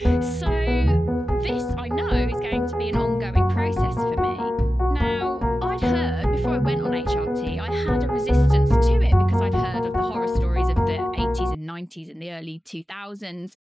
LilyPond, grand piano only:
\new Staff \with { instrumentName = "Grand piano" } { \time 7/4 \key e \lydian \tempo 4 = 146 b4 gis'8 b8 gis'8 b8 gis'8 b4 gis'8 b8 gis'8 b8 gis'8 | ais4 fis'8 ais8 fis'8 ais8 fis'8 ais4 fis'8 ais8 fis'8 ais8 fis'8 | b4 gis'8 b8 gis'8 b8 gis'8 b4 gis'8 b8 gis'8 b8 gis'8 | ais4 fis'8 ais8 fis'8 ais8 fis'8 ais4 fis'8 ais8 fis'8 ais8 fis'8 | }